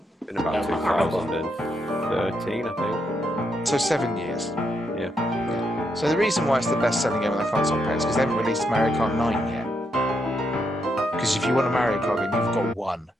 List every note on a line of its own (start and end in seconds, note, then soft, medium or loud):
0.37 0.63 D#1 medium
0.37 0.63 D#2 medium
0.37 0.52 A#4 medium
0.37 0.53 A#5 medium
0.53 0.81 G4 medium
0.53 0.83 G5 medium
0.68 0.84 G3 soft
0.68 0.85 A#3 soft
0.68 0.85 D#4 medium
0.83 1.25 G#4 medium
0.83 1.28 G#5 medium
0.98 1.24 A#1 medium
0.98 1.24 A#2 medium
1.28 1.45 G3 soft
1.28 1.45 A#3 soft
1.28 1.45 D#4 medium
1.28 1.42 A#4 medium
1.28 1.43 A#5 medium
1.43 1.86 C5 medium
1.43 1.88 C6 medium
1.59 1.84 D#1 medium
1.59 1.84 D#2 medium
1.88 2.05 G3 soft
1.88 2.05 A#3 soft
1.88 2.05 D#4 medium
1.88 2.02 D5 medium
1.88 2.03 D6 medium
2.03 2.31 D#5 medium
2.03 2.33 D#6 medium
2.18 2.43 A#1 medium
2.18 2.43 A#2 medium
2.32 2.61 C5 medium
2.32 2.62 C6 medium
2.48 2.65 G3 soft
2.48 2.65 A#3 soft
2.48 2.65 D#4 medium
2.63 2.78 D5 medium
2.63 2.78 D6 medium
2.77 3.03 F1 medium
2.77 3.03 F2 medium
2.77 2.92 C5 medium
2.77 2.92 C6 medium
2.93 3.21 A#4 medium
2.93 3.22 A#5 medium
3.08 3.24 G#3 soft
3.08 3.25 A#3 soft
3.08 3.25 D4 medium
3.23 3.51 C5 medium
3.23 3.52 C6 medium
3.38 3.63 A#1 medium
3.38 3.63 A#2 medium
3.52 3.67 A#4 medium
3.52 3.67 A#5 medium
3.67 3.84 G#3 soft
3.67 3.84 A#3 soft
3.67 3.85 D4 medium
3.67 3.82 G#4 medium
3.67 3.82 G#5 medium
3.83 3.97 G4 medium
3.83 3.97 G5 medium
3.98 4.23 F1 medium
3.98 4.23 F2 medium
3.98 5.14 F4 medium
3.98 5.17 F5 medium
4.28 4.44 G#3 medium
4.28 4.44 A#3 soft
4.28 4.45 D4 medium
4.57 4.83 A#1 medium
4.57 4.83 A#2 medium
4.88 5.04 G#3 medium
4.88 5.04 A#3 medium
4.88 5.04 D4 medium
5.17 5.42 A#1 medium
5.17 5.42 A#2 medium
5.17 5.31 A#4 medium
5.17 5.32 A#5 medium
5.32 5.60 G4 medium
5.32 5.62 G5 medium
5.47 5.63 F3 medium
5.47 5.64 A#3 medium
5.47 5.64 D4 medium
5.62 6.04 G#4 medium
5.62 6.06 G#5 medium
5.77 6.02 F1 medium
5.77 6.02 F2 medium
6.07 6.23 F3 medium
6.07 6.23 A#3 medium
6.07 6.24 D4 medium
6.07 6.21 A#4 medium
6.07 6.21 A#5 loud
6.22 6.63 C5 medium
6.22 6.66 C6 loud
6.36 6.62 A#1 medium
6.36 6.61 A#2 loud
6.65 6.82 F3 medium
6.65 6.83 A#3 medium
6.65 6.83 D4 medium
6.65 6.80 D5 medium
6.65 6.80 D6 loud
6.80 7.09 F5 medium
6.80 7.10 F6 medium
6.95 7.21 F1 medium
6.95 7.21 F2 medium
7.10 7.39 D5 medium
7.10 7.40 D6 loud
7.26 7.42 F3 medium
7.26 7.42 A#3 medium
7.26 7.42 D4 medium
7.40 7.55 D#5 medium
7.40 7.55 D#6 loud
7.55 7.81 D#1 medium
7.55 7.81 D#2 loud
7.55 7.70 D5 medium
7.55 7.70 D6 loud
7.70 7.98 C5 medium
7.70 8.00 C6 medium
7.85 8.02 G3 medium
7.85 8.02 A#3 medium
7.85 8.02 D#4 medium
8.00 8.28 D5 medium
8.00 8.30 D6 medium
8.15 8.40 A#1 medium
8.15 8.41 A#2 medium
8.30 8.44 C5 medium
8.30 8.45 C6 loud
8.45 8.61 G3 medium
8.45 8.62 A#3 medium
8.45 8.62 D#4 medium
8.45 8.59 A#4 medium
8.45 8.60 A#5 loud
8.59 8.74 G#4 medium
8.59 8.74 G#5 loud
8.75 9.00 D#1 medium
8.75 9.00 D#2 medium
8.75 9.91 G4 medium
8.75 9.94 G5 loud
9.05 9.21 G3 medium
9.05 9.21 A#3 medium
9.05 9.22 D#4 medium
9.34 9.60 A#1 medium
9.34 9.60 A#2 medium
9.64 9.81 G3 medium
9.64 9.81 A#3 medium
9.64 9.81 D#4 medium
9.93 10.19 C2 loud
9.93 10.19 C3 medium
9.93 10.08 C5 medium
9.93 10.09 C6 loud
10.09 10.37 G#4 medium
10.09 10.39 G#5 medium
10.24 10.41 G3 medium
10.24 10.41 C4 medium
10.24 10.41 E4 medium
10.38 10.81 A#4 medium
10.38 10.83 A#5 medium
10.53 10.79 G1 medium
10.53 10.79 G2 medium
10.83 11.00 G3 medium
10.83 11.00 C4 medium
10.83 11.01 E4 medium
10.83 10.98 C5 medium
10.83 10.98 C6 loud
10.97 11.40 D#5 medium
10.97 11.43 D#6 loud
11.13 11.38 F1 medium
11.13 11.38 F2 loud
11.43 11.60 A3 medium
11.43 11.60 C4 medium
11.43 11.60 F4 medium
11.43 11.58 F5 medium
11.43 11.58 F6 loud
11.58 11.86 D#5 medium
11.58 11.88 D#6 medium
11.72 11.98 C2 medium
11.72 11.98 C3 medium
11.87 12.02 D5 medium
11.87 12.03 D6 medium
12.02 12.19 A3 medium
12.02 12.19 C4 medium
12.02 12.20 F4 medium
12.02 12.17 D#5 medium
12.02 12.18 D#6 loud
12.17 12.32 F5 medium
12.17 12.33 F6 loud
12.32 12.58 A#1 medium
12.32 12.58 A#2 medium
12.32 12.47 D5 medium
12.32 12.48 D6 loud
12.47 12.74 A#4 medium
12.47 12.74 A#5 medium
12.63 12.74 G#3 medium
12.63 12.74 A#3 medium
12.63 12.74 F4 medium